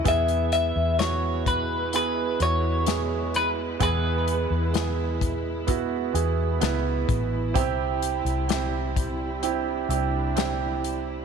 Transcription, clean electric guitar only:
0.08 0.51 E5 loud
0.53 0.99 E5 medium
0.99 1.43 C#5 medium
1.48 1.95 B4 medium
1.96 2.42 B4 medium
2.43 3.36 C#5 medium
3.36 3.49 B4 medium
3.83 4.71 B4 medium

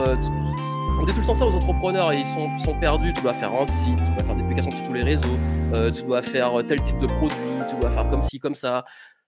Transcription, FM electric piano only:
0.05 4.15 D3 medium
0.05 4.15 A3 medium
0.05 4.16 E4 medium
0.05 4.17 G4 medium
0.09 4.17 C5 medium
4.18 8.29 F3 medium
4.18 8.29 C4 medium
4.18 6.75 D#4 medium
4.18 6.75 G4 medium
4.22 6.76 A#4 medium
6.79 7.07 D5 soft
6.79 7.07 A#5 medium
7.09 7.29 C5 medium
7.09 7.29 A5 medium
7.31 7.59 A#4 medium
7.31 7.59 G5 medium
7.60 7.81 A4 medium
7.60 7.81 F5 medium
7.82 8.11 F4 medium
7.82 8.10 D5 medium
8.12 8.29 D#4 medium
8.12 8.29 C5 medium

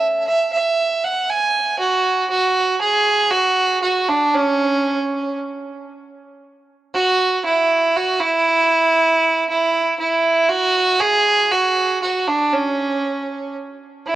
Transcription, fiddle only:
0.00 0.26 E5 medium
0.27 0.50 E5 medium
0.53 1.06 E5 medium
1.04 1.31 F#5 medium
1.30 1.78 G#5 loud
1.79 2.27 F#4 loud
2.30 2.78 F#4 loud
2.81 3.33 G#4 loud
3.31 3.82 F#4 loud
3.83 4.10 F#4 medium
4.09 4.36 D4 loud
4.35 5.38 C#4 loud
6.94 7.41 F#4 loud
7.45 7.98 E4 loud
7.96 8.22 F#4 medium
8.21 9.48 E4 loud
9.49 9.96 E4 loud
9.99 10.51 E4 loud
10.49 11.02 F#4 loud
11.00 11.53 G#4 loud
11.51 12.01 F#4 loud
12.02 12.29 F#4 medium
12.28 12.54 D4 loud
12.53 13.55 C#4 medium
14.06 14.15 E4 medium

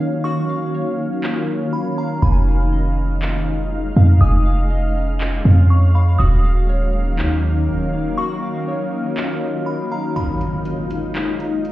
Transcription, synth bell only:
0.24 1.69 C#6 loud
1.73 1.97 B5 medium
1.98 2.22 A#5 medium
2.22 3.18 B5 medium
4.21 5.16 D#6 loud
5.70 5.94 C#6 medium
5.95 6.18 B5 medium
6.19 7.14 D#6 loud
8.18 9.62 C#6 loud
9.66 9.90 B5 medium
9.92 10.15 A#5 medium
10.16 11.11 B5 loud

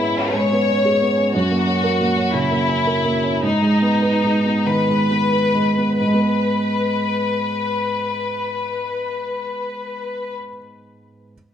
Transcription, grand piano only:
0.00 1.30 G#2 soft
0.00 0.52 B3 soft
0.00 0.17 C#4 soft
0.00 0.11 G#4 soft
0.17 0.45 C#4 soft
0.34 0.61 G#3 soft
0.52 0.79 B3 soft
0.69 0.95 C#4 soft
0.85 1.12 G#4 soft
1.02 1.28 B3 soft
1.17 1.34 C#4 soft
1.35 3.40 F#2 soft
1.51 1.77 A#3 soft
1.67 1.94 C#4 soft
1.84 2.11 A#4 soft
2.01 2.28 A#3 soft
2.17 2.45 C#4 soft
2.34 2.63 C#3 soft
2.51 2.80 A#3 soft
2.69 2.98 C#4 soft
2.87 3.16 A#4 soft
3.05 3.35 A#3 soft
3.23 3.43 C#4 soft
3.42 5.95 G#2 soft
3.62 3.94 G#3 soft
3.82 4.15 B3 soft
4.02 4.36 B4 soft
4.25 4.58 G#3 soft
4.46 4.80 B3 soft
4.66 5.01 D#3 soft
4.89 5.23 G#3 soft
5.11 5.46 B3 soft
5.33 5.69 B4 soft
5.55 5.90 G#3 soft
5.78 5.99 B3 soft
6.00 10.36 G#2 soft
6.07 10.43 G#3 soft
6.14 10.50 B3 soft
6.21 10.57 B4 soft

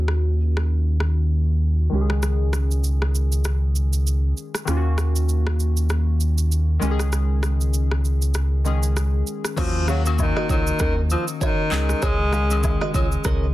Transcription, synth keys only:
0.00 1.87 D#3 medium
0.00 1.88 A#3 medium
0.00 1.89 C#4 medium
0.00 1.90 F#4 medium
1.90 4.32 D#3 medium
1.90 4.33 G#3 medium
1.90 4.34 C#4 medium
1.95 2.01 G4 medium
2.01 4.38 G#4 medium
4.65 6.77 D#3 medium
4.65 6.78 A#3 medium
4.65 6.78 C#4 medium
4.70 4.76 F4 medium
4.77 6.83 F#4 medium
6.79 8.61 D#3 medium
6.79 8.62 G#3 medium
6.79 8.62 C#4 medium
6.84 6.91 G4 medium
6.91 8.66 G#4 medium
8.64 9.55 D#3 medium
8.64 9.57 G#3 medium
8.64 9.57 C#4 medium
8.64 9.58 G#4 medium
9.56 9.78 D#3 medium
9.56 9.78 A#3 medium
9.56 9.79 C#4 medium
9.56 9.79 F#4 medium
9.87 9.98 D#3 medium
9.87 9.99 A#3 medium
9.87 9.99 C#4 medium
9.87 10.00 F#4 medium
10.05 10.78 D#3 medium
10.05 10.79 A#3 medium
10.05 10.79 C#4 medium
10.05 10.80 F#4 medium
11.71 12.22 D#3 medium
11.71 12.23 G#3 medium
11.71 12.23 C#4 medium
11.71 12.23 G#4 medium
12.32 12.43 D#3 medium
12.32 12.44 G#3 medium
12.32 12.44 C#4 medium
12.32 12.45 G#4 medium
12.50 12.56 C#3 medium
12.50 13.24 G#3 medium
12.50 13.24 C#4 medium
12.50 13.25 G#4 medium
12.56 13.27 D#3 medium

